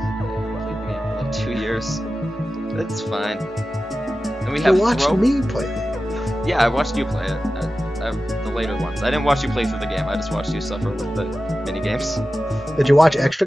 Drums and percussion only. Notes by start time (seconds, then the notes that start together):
2.90 cabasa
3.06 cabasa
3.23 cabasa
3.40 cabasa
3.57 cabasa
3.74 cabasa
3.91 cabasa
4.07 high conga, cabasa
4.24 cabasa
4.41 cabasa
4.58 cabasa
4.75 cabasa
4.92 cabasa
5.09 high conga, cabasa
5.25 cabasa
5.42 high conga, cabasa
5.59 cabasa
5.76 cabasa
5.93 cabasa
6.10 cabasa
6.27 cabasa
6.44 cabasa
6.60 cabasa
6.77 high conga, cabasa
6.94 cabasa
7.11 cabasa
7.28 cabasa
7.45 high conga, cabasa
7.62 cabasa
7.78 cabasa
7.95 cabasa
8.12 cabasa
8.29 cabasa
8.46 cabasa
8.63 cabasa
8.80 cabasa
8.96 cabasa
9.13 cabasa
9.30 cabasa
9.47 high conga, cabasa
9.64 cabasa
9.81 cabasa
9.97 cabasa
10.14 cabasa
10.31 cabasa
10.48 high conga, cabasa
10.65 cabasa
10.82 high conga, cabasa
10.99 cabasa
11.15 cabasa
11.32 cabasa
11.49 cabasa
11.66 cabasa
11.83 cabasa
12.00 cabasa
12.16 high conga, cabasa
12.33 cabasa
12.50 cabasa
12.67 cabasa
12.84 high conga, cabasa
13.01 cabasa
13.18 cabasa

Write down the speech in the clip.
because I haven't played the game for like two years. It's fine. and we You have watched throw. me play it. Yeah, I watched you play it. I, I, the later ones. I didn't watch you play through the game. I just watched you suffer with the mini games. Did you watch Extra